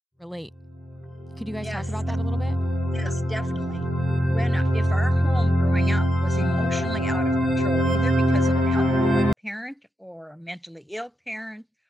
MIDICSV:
0, 0, Header, 1, 5, 480
1, 0, Start_track
1, 0, Tempo, 500000
1, 8955, End_track
2, 0, Start_track
2, 0, Title_t, "Synth texture"
2, 0, Program_c, 0, 99
2, 128, Note_on_c, 0, 72, 71
2, 8955, Note_off_c, 0, 72, 0
2, 8955, End_track
3, 0, Start_track
3, 0, Title_t, "Cello section"
3, 0, Program_c, 1, 48
3, 7660, Note_on_c, 1, 48, 55
3, 8478, Note_on_c, 1, 65, 66
3, 8494, Note_on_c, 1, 56, 64
3, 8955, Note_off_c, 1, 48, 0
3, 8955, Note_off_c, 1, 56, 0
3, 8955, Note_off_c, 1, 65, 0
3, 8955, End_track
4, 0, Start_track
4, 0, Title_t, "Singing bowl"
4, 0, Program_c, 2, 14
4, 2097, Note_on_c, 2, 44, 44
4, 6162, Note_on_c, 2, 60, 55
4, 7760, Note_off_c, 2, 44, 0
4, 8955, Note_off_c, 2, 60, 0
4, 8955, End_track
5, 0, Start_track
5, 0, Title_t, "Synth drone"
5, 0, Program_c, 3, 95
5, 106, Note_on_c, 3, 41, 67
5, 109, Note_on_c, 3, 48, 68
5, 8955, Note_off_c, 3, 41, 0
5, 8955, Note_off_c, 3, 48, 0
5, 8955, End_track
0, 0, End_of_file